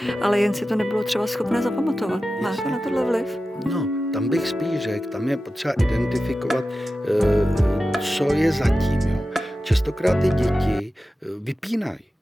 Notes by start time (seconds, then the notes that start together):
0.01 B2 B3
0.09 A4 B4 C#5
0.16 D5
0.80 B4
1.44 G3 D4
1.51 A#3 E4 G4
1.59 E5
2.09 F#4
2.23 A#4
2.58 A4
2.87 F#3 F#4
2.94 A4 C#5
3.01 E5
3.66 C#4
4.30 F#3 F#4
4.37 E4 A4 C#5
4.44 E5
5.76 B1 B2 B3 A4, kick, closed hi-hat
5.81 B4 C#5 D5
6.15 shaker
6.50 snare, closed hi-hat
6.87 closed hi-hat, shaker
7.19 G1 G3 D4 E4 A4, closed hi-hat
7.25 A#4 E5
7.55 G3 D4 A4, shaker
7.59 G1 A#4 D5, kick
7.80 F#4
7.94 snare, closed hi-hat
8.29 G1 G4, shaker
8.62 F#1 F#3 D4 A4, kick, closed hi-hat
8.67 C#5 E5
9.01 shaker
9.36 snare, closed hi-hat
9.71 kick, closed hi-hat, shaker
10.05 F#1 F#3 F#4 A4, closed hi-hat
10.10 C#5 E5
10.31 snare
10.41 F#3 F#4 A4, shaker
10.46 C#5 F5
10.54 F#5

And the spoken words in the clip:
ale jen si to nebylo třeba schopné zapamatovat. Má Jasně. to na tohle vliv? No, tam bych spíš řekl, tam je potřeba identifikovat, eh, co je zatím. Jo. Častokrát ty děti eh, vypínají.